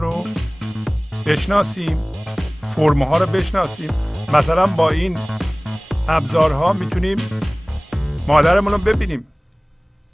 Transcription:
Already playing: analog synth bass A1
0.11 analog synth bass A2, open hi-hat
0.25 analog synth bass A2, cross-stick
0.36 analog synth bass A1, kick, snare
0.51 open hi-hat
0.61 analog synth bass A2, cross-stick, open hi-hat
0.75 analog synth bass A2
0.87 analog synth bass A1, kick
1.12 analog synth bass A2, open hi-hat
1.26 analog synth bass A2
1.37 analog synth bass A1, kick, snare
1.62 analog synth bass A2, open hi-hat
1.88 analog synth bass A1, kick
2.13 analog synth bass A2, open hi-hat
2.26 analog synth bass A2, cross-stick
2.38 analog synth bass A1, kick, snare
2.63 analog synth bass A2, open hi-hat
2.77 analog synth bass A2
2.88 analog synth bass A1, kick
3.14 analog synth bass A2, snare, open hi-hat
3.27 analog synth bass A2
3.39 analog synth bass A1, kick, snare
3.64 analog synth bass A2, open hi-hat
3.78 open hi-hat
3.89 analog synth bass A1, kick
4.14 analog synth bass A2, open hi-hat
4.28 analog synth bass A2, cross-stick
4.40 analog synth bass A1, kick, snare
4.54 open hi-hat
4.64 analog synth bass A2, cross-stick, open hi-hat
4.78 analog synth bass A2
4.90 analog synth bass A1, kick
5.15 analog synth bass A2, open hi-hat
5.29 analog synth bass A2
5.41 analog synth bass A1, kick, snare
5.65 analog synth bass A2, open hi-hat
5.91 analog synth bass A1, kick
6.16 analog synth bass A2, open hi-hat
6.30 analog synth bass A2, cross-stick
6.40 analog synth bass A1, kick, snare
6.66 analog synth bass A2, open hi-hat
6.80 analog synth bass A2
6.92 analog synth bass A1, kick
7.17 analog synth bass A2, snare, open hi-hat
7.31 analog synth bass A2
7.42 analog synth bass A1, kick, snare
7.67 analog synth bass D1, open hi-hat
7.81 open hi-hat
7.93 analog synth bass D2, kick
8.17 analog synth bass D1, open hi-hat
8.32 analog synth bass D1, cross-stick
8.43 analog synth bass D2, kick, snare
8.58 open hi-hat
8.68 analog synth bass D1, cross-stick, open hi-hat
8.82 analog synth bass D1
8.94 analog synth bass D2, kick

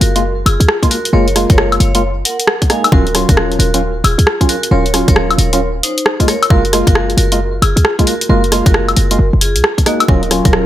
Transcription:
Already playing: synth stab G#3 A#3 F4
0.01 808-style bass F#1, vibraphone F#4 A#4, open hi-hat
0.16 synth stab G#3 A#3 F4, closed hi-hat
0.46 808-style bass F#1, vibraphone F4 G#4, open hi-hat, high woodblock
0.60 808-style bass C#2, closed hi-hat
0.69 cross-stick
0.83 synth stab G#3 A#3 F4, kick, closed hi-hat
0.91 vibraphone F#4 A#4, open hi-hat
1.05 closed hi-hat
1.13 808-style bass F#1, synth stab G#3 A#3 F4, vibraphone A#4 C#5
1.28 closed hi-hat
1.36 synth stab G#3 A#3 F4, cross-stick, open hi-hat
1.50 808-style bass F#1, vibraphone A#4 C#5, kick, closed hi-hat
1.58 cross-stick
1.72 closed hi-hat, high woodblock
1.80 808-style bass F#1, vibraphone C#5 F5, open hi-hat
1.95 synth stab G#3 A#3 F4, closed hi-hat
2.25 vibraphone A#4 F#5, open hi-hat
2.40 closed hi-hat
2.47 cross-stick
2.62 kick, closed hi-hat
2.70 synth stab G#3 A#3 D#4, vibraphone F5 G#5, cross-stick, open hi-hat
2.84 closed hi-hat, high woodblock
2.92 808-style bass D#1, synth stab F#3 C#4 F4, vibraphone F#4 A#4, kick
3.07 closed hi-hat
3.15 synth stab F#3 C#4 F4, cross-stick, open hi-hat
3.29 808-style bass D#1, vibraphone F#4 A#4, kick, closed hi-hat
3.37 cross-stick
3.52 closed hi-hat
3.59 808-style bass D#1, vibraphone F#4 A#4, open hi-hat
3.74 synth stab F#3 C#4 F4, closed hi-hat
4.04 808-style bass D#1, vibraphone F4 G#4, open hi-hat, high woodblock
4.18 808-style bass C#2, closed hi-hat
4.27 cross-stick
4.41 synth stab F#3 C#4 F4, kick, closed hi-hat
4.49 vibraphone F#4 A#4, open hi-hat
4.63 closed hi-hat
4.71 808-style bass D#1, synth stab F#3 C#4 F4, vibraphone A#4 C#5
4.86 closed hi-hat
4.94 synth stab F#3 C#4 F4, cross-stick, open hi-hat
5.08 808-style bass D#1, vibraphone A#4 C#5, kick, closed hi-hat
5.16 cross-stick
5.31 closed hi-hat, high woodblock
5.38 808-style bass D#1, vibraphone A#4 C#5, open hi-hat
5.53 synth stab F#3 C#4 F4, closed hi-hat
5.83 vibraphone D#4 C5, open hi-hat
5.98 closed hi-hat
6.06 cross-stick
6.20 synth stab G#3 A#3 F4, kick, closed hi-hat
6.28 vibraphone A#4 C#5, cross-stick, open hi-hat
6.43 closed hi-hat, high woodblock
6.50 808-style bass F#1, synth stab G#3 A#3 F4, vibraphone F#4 A#4, kick
6.65 closed hi-hat
6.73 synth stab G#3 A#3 F4, cross-stick, open hi-hat
6.87 808-style bass F#1, vibraphone F#4 A#4, kick, closed hi-hat
6.95 cross-stick
7.10 closed hi-hat
7.17 808-style bass F#1, vibraphone F#4 A#4, open hi-hat
7.32 synth stab G#3 A#3 F4, closed hi-hat
7.62 808-style bass F#1, vibraphone F4 G#4, open hi-hat, high woodblock
7.76 808-style bass C#2, closed hi-hat
7.85 cross-stick
7.99 synth stab G#3 A#3 F4, kick, closed hi-hat
8.07 vibraphone F#4 A#4, open hi-hat
8.21 closed hi-hat
8.29 808-style bass F#1, synth stab G#3 A#3 F4, vibraphone F#4 A#4
8.44 closed hi-hat
8.52 synth stab G#3 A#3 F4, cross-stick, open hi-hat
8.66 808-style bass F#1, vibraphone F#4 A#4, kick, closed hi-hat
8.74 cross-stick
8.89 closed hi-hat, high woodblock
8.97 808-style bass F#1, vibraphone F#4 A#4, open hi-hat
9.11 synth stab G#3 A#3 F4, closed hi-hat
9.19 808-style bass F#1
9.33 808-style bass F#1
9.41 vibraphone F4 G#4, open hi-hat
9.56 808-style bass C#2, closed hi-hat
9.64 cross-stick
9.78 kick, closed hi-hat
9.86 synth stab G#3 A#3 D#4, vibraphone A#3 F#4, cross-stick, open hi-hat
10.00 closed hi-hat, high woodblock
10.08 808-style bass D#1, analog synth pad F#3 C#4 F4 A#4, synth stab F#3 C#4 F4, vibraphone A#4, kick
10.23 closed hi-hat
10.31 synth stab F#3 C#4 F4, cross-stick, open hi-hat
10.45 808-style bass D#1, vibraphone A#4, kick, closed hi-hat
10.53 cross-stick

